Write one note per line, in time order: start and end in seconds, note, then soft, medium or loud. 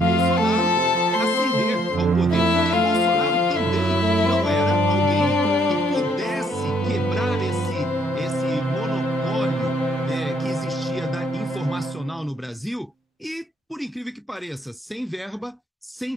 0.00 0.25 F2 medium
0.00 0.20 A3 medium
0.00 0.39 F4 medium
0.00 0.38 F5 medium
0.19 0.40 C4 medium
0.37 0.59 A3 medium
0.37 1.14 A4 medium
0.37 1.15 A5 medium
0.57 0.78 F3 medium
0.76 0.96 C3 medium
0.95 1.16 F3 medium
1.13 1.35 A3 medium
1.13 1.91 C5 medium
1.13 1.92 C6 medium
1.33 1.54 C4 soft
1.53 1.75 A3 medium
1.74 1.92 F3 medium
1.92 2.59 F2 medium
1.92 2.14 D3 medium
2.13 2.34 F3 soft
2.32 2.55 A3 medium
2.32 2.74 E4 medium
2.32 2.75 E5 medium
2.54 2.75 D4 medium
2.72 2.95 A3 medium
2.72 3.57 F4 medium
2.72 3.58 F5 medium
2.93 3.16 F3 medium
3.14 3.36 D3 medium
3.34 3.55 F3 medium
3.56 4.31 F#2 medium
3.56 3.80 D3 medium
3.56 4.45 E4 medium
3.56 4.45 E5 medium
3.78 4.03 F#3 medium
4.01 4.26 A3 medium
4.25 4.46 C4 soft
4.45 5.26 G2 medium
4.45 4.72 D3 medium
4.45 5.96 D4 medium
4.45 5.91 D5 medium
4.71 4.96 F3 soft
4.95 5.21 G3 soft
5.20 5.46 C4 soft
5.44 5.71 G3 medium
5.69 5.97 F3 soft
5.94 6.24 D3 soft
5.94 6.23 C4 medium
5.94 6.24 C5 medium
6.21 6.51 F3 soft
6.21 6.49 A3 soft
6.21 6.50 A4 medium
6.50 7.58 G2 medium
6.50 6.83 D3 soft
6.50 7.76 B3 medium
6.50 7.77 B4 medium
6.81 7.15 F3 soft
7.14 7.49 D3 soft
7.47 7.78 F3 soft
7.78 11.81 C3 medium
7.78 11.80 E3 soft
7.78 11.80 C4 soft
7.78 11.80 C5 medium